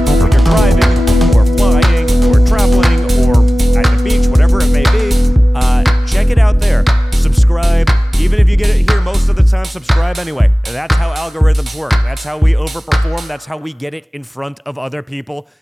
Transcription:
Already playing: B3 E4 B4 E5 B5
0.06 E1 D3, open hi-hat, ride, cabasa
0.20 E2, closed hi-hat, cabasa
0.32 B2, kick, snare, closed hi-hat, ride, cabasa
0.39 snare, ride
0.45 E1 E3, snare, closed hi-hat, ride, cabasa
0.51 snare, ride
0.57 E1, open hi-hat, ride, cabasa
0.71 E2, closed hi-hat, cabasa
0.82 E2, kick, snare, clap, closed hi-hat, ride, cabasa
0.96 E1, snare, closed hi-hat
1.07 E1 E2, snare, open hi-hat, ride, cabasa
1.21 E3, snare, closed hi-hat, ride, cabasa
1.33 kick, closed hi-hat, ride, cabasa
1.46 closed hi-hat, ride
1.58 E1, open hi-hat, ride, cabasa
1.71 closed hi-hat, cabasa
1.83 kick, snare, clap, closed hi-hat, ride, cabasa
1.97 closed hi-hat, cabasa
2.08 E1, open hi-hat, ride, cabasa
2.22 snare, closed hi-hat, cabasa
2.33 kick, closed hi-hat, ride, cabasa
2.47 E1, snare, closed hi-hat, cabasa
2.59 E1, open hi-hat, ride, cabasa
2.72 snare, closed hi-hat, cabasa
2.84 kick, snare, clap, closed hi-hat, ride, cabasa
2.98 closed hi-hat
3.09 E1, open hi-hat, ride, cabasa
3.23 closed hi-hat, cabasa
3.34 kick, closed hi-hat, ride, cabasa
3.48 closed hi-hat, ride
3.59 E1, open hi-hat, ride, cabasa
3.73 closed hi-hat, cabasa
3.85 kick, snare, clap, closed hi-hat, ride, cabasa
3.98 closed hi-hat, ride, cabasa
4.10 E1, open hi-hat, ride, cabasa
4.24 closed hi-hat, cabasa
4.35 kick, closed hi-hat, ride, cabasa
4.49 E1, closed hi-hat, ride, cabasa
4.60 E1, open hi-hat, ride, cabasa
4.74 closed hi-hat, cabasa
4.85 kick, snare, clap, closed hi-hat, ride, cabasa
4.99 snare, closed hi-hat
5.11 E1, open hi-hat, ride, cabasa
5.25 closed hi-hat, cabasa
5.36 kick
5.61 E1, open hi-hat
5.86 kick, clap
6.12 E1, open hi-hat
6.37 kick
6.51 E1
6.62 E1, open hi-hat
6.87 kick, clap
7.12 E1, open hi-hat
7.38 kick
7.63 E1, open hi-hat
7.88 kick, clap
8.13 E1, open hi-hat
8.38 kick
8.52 E1
8.64 E1, open hi-hat
8.89 kick, clap
9.14 E1, open hi-hat
9.39 kick
9.65 open hi-hat
9.90 kick, clap
10.15 open hi-hat
10.40 kick
10.65 open hi-hat
10.91 kick, clap
11.16 open hi-hat
11.41 kick
11.55 open hi-hat
11.66 open hi-hat
11.91 kick, clap
12.17 open hi-hat
12.42 kick
12.67 open hi-hat
12.92 kick, clap
13.18 open hi-hat

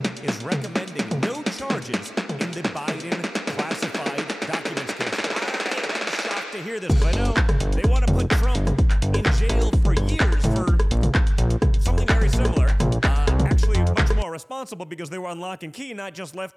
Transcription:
0.05 snare, open hi-hat
0.17 closed hi-hat
0.28 kick, snare, closed hi-hat
0.40 open hi-hat
0.52 snare, open hi-hat, mid tom
0.64 closed hi-hat
0.75 kick, snare, closed hi-hat
0.88 closed hi-hat
0.99 snare, open hi-hat
1.11 closed hi-hat, mid tom
1.23 kick, snare, closed hi-hat
1.35 closed hi-hat
1.46 snare, open hi-hat
1.58 closed hi-hat
1.70 kick, snare, closed hi-hat, mid tom
1.82 closed hi-hat
1.94 snare, open hi-hat
2.06 closed hi-hat
2.17 kick, snare, closed hi-hat
2.29 open hi-hat, mid tom
2.41 snare, open hi-hat
2.53 closed hi-hat
2.64 kick, snare, closed hi-hat
2.77 closed hi-hat
2.88 snare, open hi-hat, mid tom
3.00 closed hi-hat
3.12 kick, snare, closed hi-hat
3.24 snare, closed hi-hat
3.35 snare, open hi-hat
3.47 snare, closed hi-hat, mid tom
3.59 kick, snare, closed hi-hat
3.71 snare, closed hi-hat
3.83 snare, open hi-hat
3.95 snare, closed hi-hat
4.06 kick, snare, closed hi-hat, mid tom
4.18 snare, open hi-hat
4.30 snare, open hi-hat
4.42 snare, closed hi-hat
4.53 kick, snare, closed hi-hat
4.65 snare, closed hi-hat, mid tom
4.77 snare, open hi-hat
4.89 snare, closed hi-hat
5.01 kick, snare, closed hi-hat
5.07 snare
5.13 snare, closed hi-hat
5.18 snare
5.24 snare, open hi-hat, mid tom
5.30 snare
5.36 snare, closed hi-hat
5.42 snare
5.48 kick, snare, closed hi-hat
5.54 snare
5.60 snare, closed hi-hat
5.66 snare
5.71 snare, open hi-hat
5.78 snare
5.84 snare, closed hi-hat, mid tom
5.89 snare
5.95 kick, snare, closed hi-hat
6.01 snare
6.07 snare, open hi-hat
6.13 snare
6.19 snare, open hi-hat
6.25 snare
6.31 snare, closed hi-hat
6.37 snare
6.90 kick, closed hi-hat, mid tom, crash
7.02 cross-stick, closed hi-hat
7.13 G1, open hi-hat
7.25 closed hi-hat
7.37 kick, clap, closed hi-hat
7.49 cross-stick, closed hi-hat, mid tom
7.60 G1, open hi-hat
7.72 closed hi-hat
7.84 kick, cross-stick, closed hi-hat
7.96 open hi-hat
8.08 F1, open hi-hat, mid tom
8.20 closed hi-hat
8.31 kick, cross-stick, clap, closed hi-hat
8.43 closed hi-hat
8.55 G1, open hi-hat
8.67 cross-stick, closed hi-hat, mid tom
8.79 kick, closed hi-hat
8.91 clap, closed hi-hat
9.02 G1, open hi-hat
9.14 cross-stick, closed hi-hat
9.26 kick, clap, closed hi-hat, mid tom
9.38 closed hi-hat
9.49 A1, cross-stick, open hi-hat
9.62 closed hi-hat
9.73 kick, closed hi-hat
9.85 open hi-hat, mid tom
9.97 G1, cross-stick, open hi-hat
10.09 closed hi-hat
10.20 kick, clap, closed hi-hat
10.32 cross-stick, closed hi-hat
10.44 A1, open hi-hat, mid tom
10.56 closed hi-hat
10.68 kick, closed hi-hat
10.80 cross-stick, closed hi-hat
10.91 A#1, open hi-hat
11.03 closed hi-hat, mid tom
11.15 kick, cross-stick, clap, closed hi-hat
11.27 closed hi-hat
11.38 A#1, open hi-hat
11.50 closed hi-hat
11.62 kick, cross-stick, closed hi-hat, mid tom
11.74 open hi-hat
11.86 F1, open hi-hat
11.98 cross-stick, closed hi-hat
12.09 kick, clap, closed hi-hat
12.21 closed hi-hat, mid tom
12.33 A#1, open hi-hat
12.45 cross-stick, closed hi-hat
12.56 kick, closed hi-hat
12.69 clap, closed hi-hat
12.80 A#1, cross-stick, open hi-hat, mid tom
12.92 closed hi-hat
13.04 kick, clap, closed hi-hat
13.16 closed hi-hat
13.27 C2, cross-stick, open hi-hat
13.39 closed hi-hat, mid tom
13.51 kick, closed hi-hat
13.63 cross-stick, open hi-hat
13.75 F2, open hi-hat
13.87 closed hi-hat
13.98 kick, clap, closed hi-hat, mid tom
14.10 cross-stick, closed hi-hat

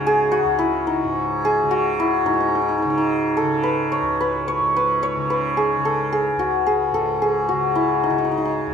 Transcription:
Already playing: C#2 G#2 C#3 D#4 F#4
0.07 G#4
0.32 F#4
0.44 C#2
0.59 E4
0.87 D#4
1.04 G#2
1.45 G#4
1.63 C#3
1.71 F#4
2.00 E4
2.25 G#2 D#4
2.34 D#4
2.40 D#4
2.48 D#4
2.55 D#4
2.62 D#4
2.69 D#4
2.78 D#4
2.82 C#3 D#4
2.90 D#4
2.98 D#4
3.37 A4
3.43 C#3
3.63 B4
3.92 C#5
4.01 C#2
4.21 B4
4.48 C#5
4.60 G#2
4.76 B4
5.03 C#5
5.16 C#3
5.30 B4
5.57 G#4
5.76 C#3
5.85 A4
6.12 G#4
6.36 C#2 F#4
6.67 G#4
6.92 G#2 A4
7.22 G#4
7.49 C#3 F#4
7.75 E4
8.04 D#4
8.10 C#3 D#4
8.18 D#4
8.25 D#4
8.32 D#4
8.38 D#4
8.45 D#4
8.67 C#2

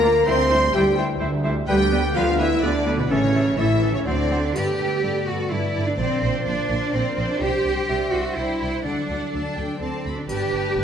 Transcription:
Already playing: D2 D3 F3 A#3 D4 F4 A#4 D5 F5 A#5
0.03 A#3 F4 D5 F5
0.11 D4
0.26 D2 D3 E3 G3 C4 E4 C5 E5 C6
0.50 G3 E4 C5 E5
0.73 D2 G3 E4 G4 C5 E5 G5
0.91 G4
0.97 G3 E4 C5 E5
1.06 C5
1.20 D2 G3 E4 C5 E5
1.38 G4
1.44 G3 E4 C5 E5
1.53 C4
1.68 D2 D3 G3 B3 G4 B4 D5 G5
1.85 B3
1.92 G3 B3 B4 D5
2.00 D4
2.15 D2 F3 G3 B3 F4 B4 D5 F5
2.32 B4
2.39 E3 G3 B3 E4 B4 D5 E5
2.47 D5
2.63 D2 D3 G3 B3 D4 B4 D5 G5
2.79 B4
2.86 G3 B3 B4 D5
2.98 B2 B3 B4
3.08 A1 A2 C#3 E3 A3 C#4 A4 C#5 E5
3.26 E3
3.34 E3 A3 A4 E5
3.57 A1 E3 A3 E4 A4 E5
3.74 A4
3.82 E3 A3 A4 E5
3.94 C#3 C#4 C#5
4.06 D2 D3 F#3 C4 D4 C5 D5 F#5
4.23 A3
4.30 F#3 C4 C5 F#5
4.39 F#4 C5
4.44 D4
4.56 G2 A3 B3 G4 A4 B4 D5, triangle
4.72 D3
4.78 G2 A4 B4 D5
4.87 A3
5.02 G2 D4 A4 B4 D5
5.19 B4
5.27 G2 F#4 A4 B4 D5
5.35 A4
5.50 G2 E4 A4 B4 D5
5.66 A4
5.73 G2 A4 B4 D5
5.83 B4
5.87 D4
5.97 A#1 A#2 F3 C4 D4 C5 D5
6.14 F3
6.21 A#1 C5 D5
6.30 A#3
6.45 A#1 D4 C5 D5
6.61 C5
6.69 A#1 C5 D5
6.77 A#4
6.93 A#1 C4 C5 D5
7.08 A#4
7.17 A#1 C5 D5
7.25 C5
7.30 D4
7.41 C2 C3 G3 G4 C5 D5 G5
7.57 C4
7.65 C2 C5 D5 G5
7.72 G3
7.88 C2 D4 C5 D5 E5 G5
8.04 C5
8.12 C2 F#4 C5 D5 G5
8.36 C2 E4 C5 D5 G5
8.60 C2 C5 D5 G5
8.68 C5
8.84 D2 D3 F#3 D4 A4 D5 F#5
9.01 F#3
9.08 D2 A4 D5 F#5
9.16 D4
9.32 D2 A4 D5 A5
9.48 F#4
9.57 D2 A4 D5 G5
9.65 D5
9.80 D2 C4 A4 D5 A5
9.97 D5
10.05 D2 A4 D5 B5
10.14 D4 F#4
10.29 G1 G2 A3 G4 B4 D5 A5, triangle
10.45 D3
10.52 G1 B4 D5 A5
10.62 B3
10.76 G1 D4 B4 D5 A5

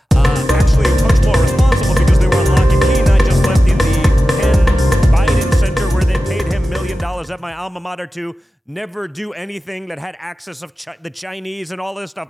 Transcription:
0.11 C2 C3 D#3 A#3 C4 D4 D#4 G4 A#4 C5 D5, kick, closed hi-hat, muted conga, shaker
0.25 cross-stick, closed hi-hat, high conga, shaker
0.36 C4, open hi-hat, muted conga
0.49 C2 D4 D#4 G4 A#4 C5 D#5, cross-stick, closed hi-hat, shaker
0.60 kick, closed hi-hat, shaker
0.73 muted conga, high conga, shaker
0.85 C2 D4 D#4 G4 A#4 C5, cross-stick, open hi-hat
0.98 G1, closed hi-hat, muted conga, shaker
1.09 F4, kick, cross-stick, closed hi-hat, mid tom, high conga, shaker
1.23 C5, closed hi-hat, muted conga, shaker
1.34 A#1 C4, cross-stick, mid tom, open hi-hat
1.47 C5, closed hi-hat, muted conga, shaker
1.59 C5, kick, closed hi-hat, shaker
1.72 G1, cross-stick, closed hi-hat, shaker
1.83 open hi-hat, muted conga
1.96 C2, cross-stick, closed hi-hat, high conga, shaker
2.08 G3 D4 D#4 G4 A#4 C5, kick, closed hi-hat, muted conga, shaker
2.21 F4, closed hi-hat, high conga, shaker
2.32 G4, cross-stick, mid tom, open hi-hat, muted conga
2.46 C2 C4 D4 D#4 G4 A#4 C5, closed hi-hat, shaker
2.57 G4, kick, cross-stick, closed hi-hat, shaker
2.70 open hi-hat, muted conga, high conga, shaker
2.81 C2 D4 D#4 G4 A#4 C5, cross-stick, open hi-hat, low conga
2.95 G1, closed hi-hat, muted conga, shaker
3.06 C4, kick, closed hi-hat, high conga, shaker
3.19 F4, cross-stick, closed hi-hat, muted conga, shaker
3.30 G1, mid tom, open hi-hat, high conga
3.44 G3, cross-stick, closed hi-hat, muted conga, high conga, shaker
3.55 C4, kick, closed hi-hat, shaker
3.69 C4, closed hi-hat, high conga, low conga, shaker
3.80 G1 D#4, cross-stick, mid tom, open hi-hat, muted conga
3.93 closed hi-hat, shaker
4.04 C2 C4 D4 D#4 F4 G4 A#4 C5, kick, cross-stick, closed hi-hat, muted conga, shaker
4.17 closed hi-hat, high conga, shaker
4.29 C4, cross-stick, open hi-hat, muted conga
4.42 C2 D4 D#4 G4 A#4 C5, closed hi-hat, shaker
4.54 kick, closed hi-hat, shaker
4.67 cross-stick, muted conga, high conga, shaker
4.78 C2 D4 D#4 G4 A#4 C5, open hi-hat
4.92 G1, cross-stick, closed hi-hat, muted conga, shaker
5.03 F4, kick, closed hi-hat, mid tom, high conga, shaker
5.16 C5, closed hi-hat, muted conga, shaker
5.27 A#1 C4, cross-stick, mid tom, open hi-hat
5.41 closed hi-hat, muted conga, shaker
5.52 C5, kick, cross-stick, closed hi-hat, shaker
5.66 G1, closed hi-hat, shaker
5.77 cross-stick, open hi-hat, muted conga
5.90 C2, closed hi-hat, high conga, shaker
6.01 G3 D4 D#4 G4 A#4 C5, kick, closed hi-hat, muted conga, shaker
6.15 F4, cross-stick, closed hi-hat, high conga, shaker
6.26 G4, mid tom, open hi-hat, muted conga
6.39 C2 C4 D4 D#4 G4 A#4 C5, cross-stick, closed hi-hat, shaker
6.50 G4, kick, closed hi-hat, shaker
6.64 open hi-hat, muted conga, high conga, shaker
6.75 C2 D4 D#4 G4 A#4 C5, cross-stick, open hi-hat, low conga
6.89 G1, closed hi-hat, muted conga, shaker
6.99 C4, kick, cross-stick, closed hi-hat, high conga, shaker
7.13 F4, closed hi-hat, muted conga, shaker
7.24 G1, cross-stick, mid tom, open hi-hat, high conga
7.38 G3, closed hi-hat, muted conga, high conga, shaker
7.49 C4, kick, closed hi-hat, shaker
7.62 C4, cross-stick, closed hi-hat, high conga, low conga, shaker
7.73 G1 D#4, mid tom, open hi-hat, muted conga
7.87 cross-stick, closed hi-hat, shaker

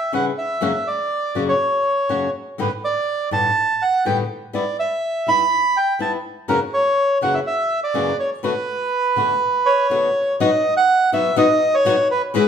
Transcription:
Already playing: E5
0.13 C#3 E3 G3 C#4 E4 F#5
0.38 E5
0.61 F#2 C#3 F#3 A#3 C#4 F#4
0.87 D5
1.35 F#2 C#3 F#3 A#3 C#4 F#4
1.48 C#5
2.09 F#2 C#3 F#3 A#3 C#4 F#4
2.58 G2 A2 D3 G3 B3 G4 B4
2.84 D5
3.31 G2 A2 D3 G3 B3 G4 A5
3.82 F#5
4.05 G2 A2 D3 G3 B3 G4 G5
4.53 G3 B3 E4 D5
4.79 E5
5.27 G3 B3 E4 B5
5.77 G5
5.99 G3 B3 E4 A5
6.48 F#2 C#3 E3 A#3 C#4 F#4 A#4
6.74 C#5
7.21 F#2 C#3 E3 A#3 C#4 F#4 F#5
7.35 E5
7.47 E5
7.84 D5
7.94 F#2 C#3 E3 A#3 C#4 F#4
8.19 C#5
8.43 B2 D3 A3 B3 F#4 B4
9.16 B2 D3 A3 B3 F#4
9.66 C#5
9.90 B2 D3 A3 B3 F#4
10.40 B2 F#3 B3 D#4 F#4 D#5
10.77 F#5
11.12 B2 F#3 B3 D#4 F#4 E5
11.36 B2 F#3 B3 D#4 F#4 D#5
11.74 C#5
11.85 B2 F#3 B3 D#4 F#4
12.11 B4
12.34 B2 E3 G#3 B3 E4 B4

